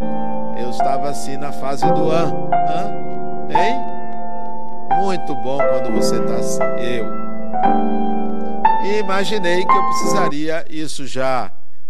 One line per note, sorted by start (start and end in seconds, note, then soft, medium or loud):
0.00 1.81 D2 medium
0.00 1.82 D3 soft
0.00 1.85 E3 soft
0.00 1.84 F3 soft
0.00 1.86 A3 soft
0.00 1.86 C4 medium
0.00 1.87 D4 soft
0.00 1.82 C5 medium
0.00 1.82 G5 medium
0.00 3.55 A5 medium
0.80 1.88 F5 medium
1.82 5.94 D2 soft
1.82 5.94 D3 soft
1.82 5.95 F3 soft
1.82 3.88 C5 medium
1.82 2.50 G5 medium
1.87 5.96 C4 medium
2.52 3.53 F5 medium
3.55 5.59 F5 medium
3.55 4.88 A5 medium
4.91 5.63 G5 medium
5.59 7.61 C5 medium
5.59 6.59 E5 medium
5.88 9.99 A2 medium
5.93 10.01 E3 medium
5.93 7.63 G3 medium
6.00 10.04 C4 medium
6.61 7.57 E5 medium
7.53 7.64 F#5 medium
7.63 10.02 G3 soft
7.63 10.03 A3 soft
7.63 10.04 D4 soft
7.63 8.70 G5 loud
8.65 9.72 A5 loud
9.69 10.32 G5 medium
9.69 10.32 C6 loud
10.00 10.32 A2 medium
10.00 10.32 E3 soft
10.00 10.32 G3 soft
10.06 10.32 C4 medium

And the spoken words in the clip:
Eu estava assim na fase do hã, hã? Hein? Muito bom quando você está assim. Eu. E imaginei que eu precisaria, isso já